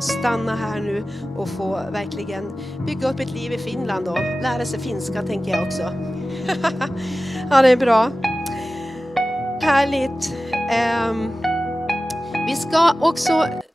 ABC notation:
X:1
M:6/8
L:1/16
Q:3/8=44
K:B
V:1 name="Clean electric guitar"
c8- c2 z2 | z6 d6 | d8 z4 | g4 f2 g4 g2- |
g2 f2 g2 g4 f2 |]
V:2 name="Grand piano"
z12 | z12 | z8 f2 c2 | z12 |
z12 |]
V:3 name="Grand piano" clef=bass
[F,,,F,,C,D,A,C] C, D, C A, C, [F,,,F,,] C, D, C A, C, | [F,,,F,,] C, D, B, F, C, [F,,,F,,] C, D, B, F, C, | [F,,,F,,] C, D, B, F, C, [F,,,F,,] C, D, B, F, C, | [E,,,E,,] B,, E, B, G, B,, [E,,,E,,] B,, E, B, G, B,, |
[E,,,E,,] B,, E, B, G, B,, [E,,,E,,] B,, E, B, G, B,, |]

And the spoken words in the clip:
stanna här nu och få verkligen bygga upp ett liv i Finland och lära sig finska tänker jag också. ja, det är bra. Härligt. Ehm, vi ska också